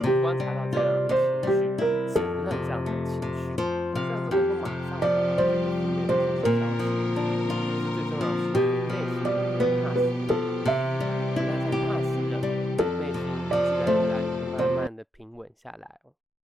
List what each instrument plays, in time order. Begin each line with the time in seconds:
0.04 nylon-string guitar C3, felt piano G4
0.40 nylon-string guitar G3
0.73 nylon-string guitar F4
0.77 felt piano D5
1.09 nylon-string guitar C3, felt piano C5
1.43 nylon-string guitar G3
1.47 felt piano G4
1.78 nylon-string guitar E4, felt piano A#4
2.15 nylon-string guitar F2, felt piano A4
2.51 nylon-string guitar C3
2.86 nylon-string guitar A3
3.22 nylon-string guitar C3
3.58 nylon-string guitar F3 C5
3.95 nylon-string guitar C3 F5
4.31 nylon-string guitar F2, string section F3 C4 G4, felt piano G4
4.65 nylon-string guitar C3
5.02 nylon-string guitar F3, felt piano D5
5.38 nylon-string guitar G3, felt piano C5
6.09 nylon-string guitar C3, felt piano C5
6.43 nylon-string guitar A#2, string section D3 A#4, felt piano A#4
6.79 nylon-string guitar F3
7.16 nylon-string guitar D4
7.50 nylon-string guitar F4
8.21 nylon-string guitar F3
8.54 nylon-string guitar B2, string section B2 F3 B3 G4, felt piano G4
8.90 nylon-string guitar F3
9.25 nylon-string guitar G3, felt piano D5
9.60 nylon-string guitar B3, felt piano B4
9.96 felt piano B4
10.29 nylon-string guitar F3, felt piano A4
10.65 nylon-string guitar C3, string section E3 C4, felt piano E5
11.00 nylon-string guitar G3
11.36 nylon-string guitar E4
11.72 nylon-string guitar G4
12.43 nylon-string guitar G3
12.78 nylon-string guitar F2, string section F3 C4 A4, felt piano A4
13.14 nylon-string guitar C3
13.51 nylon-string guitar F3, felt piano D5
13.87 nylon-string guitar A3, felt piano C5
14.59 nylon-string guitar C3, felt piano C5